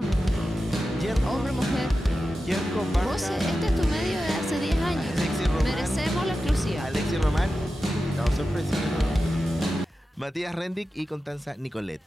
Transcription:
Already playing: picked electric bass G1
0.12 kick, open hi-hat
0.28 picked electric bass A1, kick, open hi-hat
0.57 open hi-hat
0.72 picked electric bass B1, snare, open hi-hat
1.01 open hi-hat
1.16 picked electric bass C2, kick, open hi-hat
1.46 open hi-hat
1.60 picked electric bass D2, snare, open hi-hat
1.90 muted picked electric bass stroke, kick, open hi-hat
2.05 picked electric bass E2, kick, open hi-hat
2.35 muted picked electric bass stroke, open hi-hat
2.50 picked electric bass F#2, snare, open hi-hat
2.79 open hi-hat
2.94 picked electric bass G2, kick, open hi-hat
3.24 open hi-hat
3.38 picked electric bass E2, snare, open hi-hat
3.68 kick, open hi-hat
3.83 picked electric bass A2, kick, crash
4.12 muted picked electric bass stroke, open hi-hat
4.21 snare
4.27 picked electric bass G2, snare, open hi-hat
4.56 open hi-hat
4.71 picked electric bass E2, kick, open hi-hat
5.01 muted picked electric bass stroke, open hi-hat
5.16 picked electric bass D2, snare, open hi-hat
5.45 kick, open hi-hat
5.60 picked electric bass C2, kick, open hi-hat
5.90 open hi-hat
6.04 picked electric bass B1, snare, open hi-hat
6.34 open hi-hat
6.48 picked electric bass A1, kick, open hi-hat
6.78 muted picked electric bass stroke, open hi-hat
6.93 picked electric bass G1, snare, open hi-hat
7.22 kick, open hi-hat
7.37 picked electric bass E1, kick, open hi-hat
7.67 muted picked electric bass stroke, open hi-hat
7.82 picked electric bass F#1, snare, open hi-hat
8.11 open hi-hat
8.27 picked electric bass G1, kick, open hi-hat
8.56 open hi-hat
8.70 picked electric bass D2, snare, open hi-hat
9.01 kick, open hi-hat
9.15 picked electric bass E2, kick, open hi-hat
9.46 open hi-hat
9.60 picked electric bass F#2, snare, open hi-hat

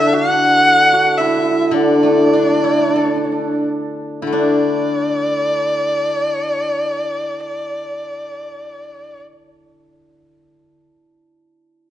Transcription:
Already playing: guzheng D3, hammered dulcimer D4 E4 F#4, erhu E5
0.07 hammered dulcimer A4
0.13 hammered dulcimer F#4, erhu F#5
0.93 hammered dulcimer F#4
1.18 hammered dulcimer E4, erhu E5
1.27 hammered dulcimer E4
1.37 hammered dulcimer E4
1.43 hammered dulcimer E4
1.51 hammered dulcimer E4
1.60 hammered dulcimer E4
1.71 guzheng D3, hammered dulcimer D4, erhu D5
1.82 hammered dulcimer D4
1.91 hammered dulcimer D4
1.98 hammered dulcimer D4
2.03 guzheng A3, hammered dulcimer D4
2.15 hammered dulcimer D4
2.26 hammered dulcimer D4
2.33 guzheng D4, hammered dulcimer D4
2.43 hammered dulcimer D4
2.50 hammered dulcimer D4
2.61 hammered dulcimer D4, guzheng E4
2.69 hammered dulcimer D4
2.79 hammered dulcimer D4
2.89 hammered dulcimer D4
2.96 hammered dulcimer D4, guzheng A4
3.05 hammered dulcimer D4
3.16 hammered dulcimer D4
3.25 hammered dulcimer D4
3.32 hammered dulcimer D4
4.22 guzheng D3, hammered dulcimer E4
4.27 guzheng A3
4.32 guzheng D4, hammered dulcimer D4, erhu D5

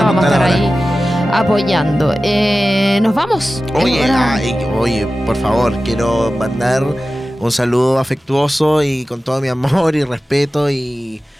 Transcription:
Already playing: double bass section C2, harp C3 C4 C5, cello section F3, viola section C4, violin section F5
0.07 violin section D#4, harp F4, viola section F5
0.33 harp G#4, viola section C5
0.62 violin section D4, viola section G#4, harp C5
0.90 harp G#4, viola section C5
1.22 cello section G#3, violin section C4, harp C5, viola section F5
1.54 harp G#4, viola section C5
1.88 viola section G#4, harp C5
2.23 harp G#4, viola section C5
2.62 harp C4, viola section F5
2.98 harp F4, viola section C5
3.32 double bass section C2, cello section C2, harp C3, viola section C4 G4, violin section C4 D#5
3.40 harp C4
3.47 harp D#4
3.54 harp G4
3.61 harp C5
3.68 harp G5

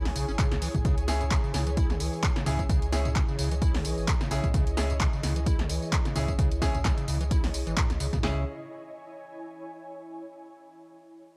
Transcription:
Already playing: sub bass C#2, ambient pad E4 C#5 G#5, analog synth pad G#4
0.05 acid bass C#3, snare, open hi-hat, tambourine
0.16 sub bass B1, acid bass C#3, open hi-hat, tambourine
0.28 sub bass G#1, acid bass C#4, tambourine
0.39 acid bass C#3, kick, clap, closed hi-hat, mid tom, tambourine
0.51 sub bass C#2, acid bass C#3, snare, closed hi-hat, tambourine
0.62 acid bass E3, open hi-hat, tambourine
0.75 sub bass G#1, kick, closed hi-hat, mid tom, tambourine
0.85 sub bass C#2, acid bass C#3, kick, closed hi-hat, tambourine
0.98 closed hi-hat, tambourine
1.08 acid bass C#2, grand piano C#4 E4 G#4, snare, open hi-hat, tambourine
1.21 acid bass C#3, closed hi-hat, tambourine
1.31 acid bass C#3, kick, clap, closed hi-hat, tambourine
1.44 acid bass C#3, tambourine
1.54 sub bass C#2, acid bass C#3, snare, open hi-hat, tambourine
1.67 acid bass E3, closed hi-hat, tambourine
1.77 acid bass E4, kick, closed hi-hat, tambourine
1.82 ambient pad D#5
1.90 acid bass C#3, snare, closed hi-hat, tambourine
2.00 sub bass C#2, acid bass E3, open hi-hat, tambourine
2.13 tambourine
2.23 acid bass C#3, kick, clap, closed hi-hat, tambourine
2.36 acid bass C#3, snare, closed hi-hat, tambourine
2.46 sub bass C#2, acid bass C#3, grand piano C#4 E4 G#4, mid tom, open hi-hat, tambourine
2.59 kick, closed hi-hat, tambourine
2.69 sub bass C#2, acid bass C#3, kick, closed hi-hat, tambourine
2.82 closed hi-hat, tambourine
2.92 acid bass C#2, grand piano C#4 E4 G#4, snare, open hi-hat, tambourine
3.05 acid bass C#3, closed hi-hat, mid tom, tambourine
3.16 acid bass C#3, kick, clap, closed hi-hat, tambourine
3.28 acid bass C#3, tambourine
3.39 sub bass C#2, acid bass C#3, open hi-hat, tambourine
3.51 acid bass E3, closed hi-hat, tambourine
3.62 acid bass E4, kick, closed hi-hat, tambourine
3.74 acid bass C#3, snare, open hi-hat, tambourine
3.85 sub bass B1, acid bass E3, open hi-hat, tambourine
3.98 sub bass G#1, tambourine
4.08 acid bass C#3, kick, clap, closed hi-hat, tambourine
4.21 acid bass C#3, snare, closed hi-hat, tambourine
4.31 sub bass B1, acid bass C#3, grand piano C#4 E4 G#4, open hi-hat, tambourine
4.44 sub bass C#2, kick, closed hi-hat, mid tom, tambourine
4.54 sub bass C#2, acid bass C#3, kick, closed hi-hat, tambourine
4.67 closed hi-hat, tambourine
4.77 acid bass C#2, grand piano C#4 E4 G#4, snare, open hi-hat, tambourine
4.90 acid bass C#3, closed hi-hat, tambourine
5.00 acid bass C#3, kick, clap, closed hi-hat, tambourine
5.13 acid bass C#3, tambourine
5.23 sub bass C#2, acid bass C#3, snare, open hi-hat, tambourine
5.36 acid bass E3, closed hi-hat, tambourine
5.46 acid bass E4, kick, closed hi-hat, tambourine
5.59 acid bass C#3, snare, closed hi-hat, tambourine
5.69 sub bass C#2, acid bass E3, open hi-hat, tambourine
5.82 tambourine
5.93 acid bass C#3, kick, clap, closed hi-hat, tambourine
6.05 acid bass C#3, snare, closed hi-hat, tambourine
6.16 sub bass C#2, acid bass C#3, grand piano C#4 E4 G#4, mid tom, open hi-hat, tambourine
6.28 kick, closed hi-hat, tambourine
6.39 sub bass C#2, acid bass C#3, kick, closed hi-hat, tambourine
6.51 closed hi-hat, tambourine
6.62 acid bass C#2, grand piano C#4 E4 G#4, kick, snare, open hi-hat, tambourine
6.74 acid bass C#3, closed hi-hat, mid tom, tambourine
6.85 acid bass C#3, kick, snare, clap, closed hi-hat, tambourine
6.98 acid bass C#3, closed hi-hat, tambourine
7.08 sub bass C#2, acid bass C#3, open hi-hat, tambourine
7.21 acid bass E3, closed hi-hat, tambourine
7.31 acid bass E4, kick, closed hi-hat, tambourine
7.44 acid bass C#3, snare, open hi-hat, tambourine
7.54 sub bass B1, open hi-hat, tambourine
7.67 sub bass G#1, acid bass E3, closed hi-hat, tambourine
7.77 acid bass D#3, kick, clap, closed hi-hat, mid tom, tambourine
7.90 sub bass C#2, snare, closed hi-hat, tambourine
8.00 sub bass C#2, acid bass C#3, open hi-hat, tambourine
8.13 sub bass F#2, acid bass C#3, kick, snare, closed hi-hat, mid tom, tambourine
8.23 sub bass C#2, acid bass C#3, grand piano C#4 E4 G#4, ambient pad E4, snare, open hi-hat
8.31 ambient pad C#5
8.38 ambient pad G#5

